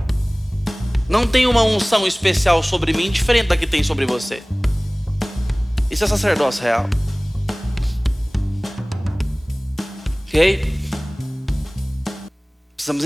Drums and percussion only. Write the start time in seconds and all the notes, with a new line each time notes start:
0.09 kick, open hi-hat
0.66 snare, open hi-hat
0.95 kick
1.23 kick, open hi-hat
1.52 kick
1.80 snare, open hi-hat
2.37 kick, open hi-hat
2.93 snare, open hi-hat
3.22 kick
3.50 kick, open hi-hat
3.79 kick
4.08 snare, open hi-hat
4.64 kick, open hi-hat
5.21 snare, open hi-hat
5.50 kick
5.77 kick, open hi-hat
6.07 kick
6.35 snare, open hi-hat
6.92 kick, open hi-hat
7.07 snare
7.48 snare, open hi-hat
7.77 kick
8.05 kick, open hi-hat
8.35 kick
8.64 snare
8.78 mid tom
8.92 mid tom
9.06 floor tom
9.20 kick, open hi-hat
9.50 open hi-hat
9.78 snare, open hi-hat
10.06 kick, open hi-hat
10.35 kick, open hi-hat
10.63 kick, open hi-hat
10.92 snare, open hi-hat
11.20 open hi-hat
11.48 kick, open hi-hat
11.65 snare
11.78 open hi-hat
12.06 snare, open hi-hat